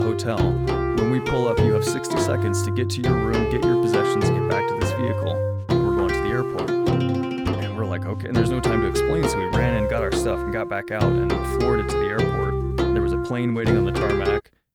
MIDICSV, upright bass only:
0, 0, Header, 1, 2, 480
1, 0, Start_track
1, 0, Tempo, 589391
1, 318, Time_signature, 9, 3, 24, 8
1, 11735, End_track
2, 0, Start_track
2, 0, Title_t, "Upright bass"
2, 0, Program_c, 0, 32
2, 0, Note_on_c, 0, 43, 78
2, 200, Note_off_c, 0, 43, 0
2, 313, Note_on_c, 0, 36, 82
2, 717, Note_off_c, 0, 36, 0
2, 792, Note_on_c, 0, 48, 86
2, 1197, Note_off_c, 0, 48, 0
2, 1283, Note_on_c, 0, 43, 81
2, 1482, Note_off_c, 0, 43, 0
2, 1760, Note_on_c, 0, 43, 86
2, 2363, Note_off_c, 0, 43, 0
2, 2474, Note_on_c, 0, 36, 84
2, 2878, Note_off_c, 0, 36, 0
2, 2957, Note_on_c, 0, 48, 84
2, 3360, Note_off_c, 0, 48, 0
2, 3441, Note_on_c, 0, 43, 75
2, 3641, Note_off_c, 0, 43, 0
2, 3922, Note_on_c, 0, 43, 85
2, 4524, Note_off_c, 0, 43, 0
2, 4632, Note_on_c, 0, 36, 86
2, 5037, Note_off_c, 0, 36, 0
2, 5114, Note_on_c, 0, 48, 81
2, 5518, Note_off_c, 0, 48, 0
2, 5602, Note_on_c, 0, 43, 76
2, 5802, Note_off_c, 0, 43, 0
2, 6069, Note_on_c, 0, 43, 86
2, 6676, Note_off_c, 0, 43, 0
2, 6789, Note_on_c, 0, 36, 83
2, 7597, Note_off_c, 0, 36, 0
2, 7745, Note_on_c, 0, 36, 76
2, 8554, Note_off_c, 0, 36, 0
2, 8955, Note_on_c, 0, 36, 87
2, 9760, Note_off_c, 0, 36, 0
2, 9920, Note_on_c, 0, 36, 92
2, 10723, Note_off_c, 0, 36, 0
2, 11111, Note_on_c, 0, 36, 83
2, 11735, Note_off_c, 0, 36, 0
2, 11735, End_track
0, 0, End_of_file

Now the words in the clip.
hotel. When we pull up, you have 60 seconds to get to your room, get your possessions, and get back to this vehicle. And we're going to the airport. And we're like, okay. And there's no time to explain. So we ran in, got our stuff, and got back out and floored it to the airport. There was a plane waiting on the tarmac.